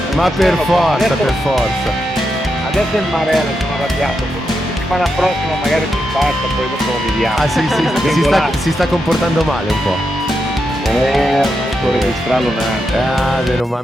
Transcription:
Already playing: distorted electric guitar F2 C3 F3, overdriven electric guitar F2 C3 F3
0.12 fingered electric bass F#1, distorted electric guitar F2 C3 F3, kick
0.41 fingered electric bass G1, distorted electric guitar G2 D3 G3, lead electric guitar A5, kick, crash
0.71 fingered electric bass G1
0.99 fingered electric bass G1, distorted electric guitar G2 D3 G3, snare, crash
1.28 fingered electric bass C2, distorted electric guitar G2 D3 G3, lead electric guitar G5, kick
1.57 fingered electric bass C2, distorted electric guitar C3 G3 C4, kick, crash
1.87 lead electric guitar G5, kick
2.15 fingered electric bass C2, distorted electric guitar C3 G3 C4, lead electric guitar E5, snare, crash
2.44 fingered electric bass E2, distorted electric guitar C3 G3 C4, lead electric guitar G5, kick
2.73 fingered electric bass F1, distorted electric guitar F2 C3 F3, lead electric guitar E5, kick, crash
3.03 fingered electric bass D2, lead electric guitar F5
3.31 fingered electric bass C2, distorted electric guitar F2 C3 F3, snare, crash
3.60 fingered electric bass A1, distorted electric guitar F2 C3 F3, kick
3.78 lead electric guitar E5
3.89 fingered electric bass F1, distorted electric guitar F2 C3 F3, kick, crash
4.19 fingered electric bass F1, kick
4.47 fingered electric bass F1, distorted electric guitar F2 C3 F3, snare, crash
4.75 fingered electric bass F1, distorted electric guitar F2 C3 F3, kick
5.05 fingered electric bass G1, distorted electric guitar G2 D3 G3, lead electric guitar G5, kick, crash
5.35 fingered electric bass G1
5.62 fingered electric bass G1, distorted electric guitar G2 D3 G3, snare, crash
5.92 fingered electric bass C2, distorted electric guitar G2 D3 G3, lead electric guitar C6, kick
6.09 snare
6.21 fingered electric bass C2, distorted electric guitar C3 G3 C4, kick, crash
6.51 kick
6.79 fingered electric bass C2, distorted electric guitar C3 G3 C4, lead electric guitar B5, snare, crash
7.08 fingered electric bass C2, distorted electric guitar C3 G3 C4, kick
7.36 fingered electric bass F1, distorted electric guitar F2 C3 F3, lead electric guitar A5, kick, crash
7.68 fingered electric bass D2, lead electric guitar B5
7.94 fingered electric bass C2, distorted electric guitar F2 C3 F3, lead electric guitar C6, snare, crash
8.24 fingered electric bass A1, distorted electric guitar F2 C3 F3, kick
8.28 overdriven electric guitar F2
8.52 fingered electric bass F1, distorted electric guitar F2 C3 F3, kick, crash
8.83 fingered electric bass F1, kick
9.11 fingered electric bass F1, distorted electric guitar F2 C3 F3, snare, crash
9.40 fingered electric bass F1, distorted electric guitar F2 C3 F3, kick
9.68 fingered electric bass G1, distorted electric guitar G2 D3 G3, lead electric guitar B5, kick, crash
9.98 fingered electric bass G1, lead electric guitar B5
10.27 fingered electric bass G1, distorted electric guitar G2 D3 G3, lead electric guitar G5, snare, crash
10.56 fingered electric bass C2, distorted electric guitar G2 D3 G3, lead electric guitar A5, kick
10.73 snare
10.85 fingered electric bass C2, distorted electric guitar C3 G3 C4, lead electric guitar G5, kick, crash
11.15 lead electric guitar G5, kick
11.43 fingered electric bass C2, distorted electric guitar C3 G3 C4, lead electric guitar E5, snare, crash
11.72 fingered electric bass C2, distorted electric guitar C3 G3 C4, lead electric guitar G5, kick
12.01 fingered electric bass F1, distorted electric guitar F2 C3 F3, lead electric guitar F5, kick, crash
12.31 fingered electric bass D2, lead electric guitar D5
12.59 fingered electric bass C2, distorted electric guitar F2 C3 F3, snare, crash
12.88 fingered electric bass A1, distorted electric guitar F2 C3 F3, lead electric guitar C5, kick
12.92 overdriven electric guitar F2
13.17 fingered electric bass F1, distorted electric guitar F2 C3 F3, kick, crash
13.47 fingered electric bass F1, kick

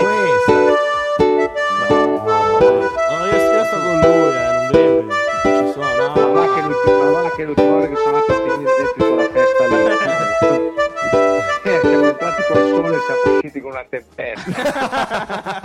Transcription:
Already playing: accordion B4
0.48 nylon-string guitar D4 F#4 A4
0.67 accordion D5
1.19 nylon-string guitar D4 F#4 A4
1.38 accordion E5
1.56 accordion D5
1.90 nylon-string guitar D4 F#4 A4
2.26 accordion A4
2.61 nylon-string guitar E4 G4 B4, accordion B4
2.79 accordion B4
2.97 accordion E5
3.32 nylon-string guitar E4 G4 B4
4.02 nylon-string guitar E4 G4 B4
4.74 nylon-string guitar E4 G4 B4
5.10 accordion D5
5.28 accordion E5
5.45 nylon-string guitar D4 G4 B4
5.81 accordion D5
5.99 accordion B4
6.15 nylon-string guitar D4 G4 B4, accordion A4
6.34 accordion G4
6.69 accordion B4
6.86 nylon-string guitar D4 G4 B4
7.58 nylon-string guitar D4 G4 B4
7.94 accordion A4
8.12 accordion A4
8.29 nylon-string guitar E4 A4 C5, accordion C5
8.48 accordion B4
8.66 accordion C5
8.83 accordion B4
9.00 nylon-string guitar E4 A4 C5, accordion A4
9.18 accordion D5
9.36 accordion C5
9.54 accordion C5
9.71 nylon-string guitar E4 A4 D5
9.89 accordion D5
10.07 accordion E5
10.42 nylon-string guitar E4 A4 B4
10.78 accordion D5
10.96 accordion E5
11.13 nylon-string guitar D4 G4 B4
11.48 accordion D5
11.66 accordion B4
11.84 nylon-string guitar D4 G4 A4, accordion B4
12.02 accordion D5
12.20 accordion E5
12.37 accordion D5
12.54 nylon-string guitar D4 G4 B4, accordion D5
12.73 accordion B4
12.83 accordion D5
12.90 accordion B4
13.26 nylon-string guitar D4 G4 A4

